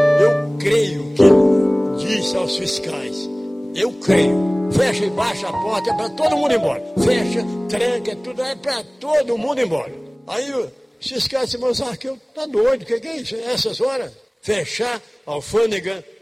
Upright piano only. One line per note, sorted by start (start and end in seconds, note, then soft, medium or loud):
0.00 1.15 D3 medium
0.00 1.16 A#3 medium
0.00 1.17 C4 medium
0.00 1.17 G#4 medium
1.19 4.05 G3 medium
1.19 4.05 B3 medium
1.19 4.06 C4 medium
1.19 4.07 D4 medium
1.19 1.30 G4 medium
1.30 4.10 A4 medium
4.08 6.94 F#3 medium
4.08 6.95 D4 medium
4.08 6.95 E4 medium
4.08 6.96 G#4 medium
5.17 5.51 B5 medium
5.53 5.87 A#5 medium
5.89 6.23 G#5 medium
6.26 6.47 F#5 medium
6.49 6.61 E5 medium
6.62 6.96 D5 medium
6.96 9.83 F#3 medium
6.96 9.83 A#3 medium
6.96 9.83 C4 medium
6.96 9.84 F4 medium
6.96 9.85 G#4 medium
9.15 9.37 A#4 medium
9.15 9.37 C#5 medium
9.38 9.51 C#5 medium
9.38 9.51 F5 medium
9.52 9.74 C5 soft
9.52 9.74 D#5 medium
9.75 10.09 A#4 soft
9.75 10.09 C#5 medium
9.86 12.72 D3 medium
9.86 12.73 A#3 medium
9.86 12.74 C4 medium
9.90 12.02 G#4 medium
11.68 12.02 G#5 medium
12.05 12.26 G5 medium
12.28 12.41 A#4 soft
12.28 12.40 D5 medium
12.28 12.40 F5 medium
12.41 12.62 C5 soft
12.41 12.63 E5 medium
12.63 12.98 G#4 soft
12.63 12.98 C5 medium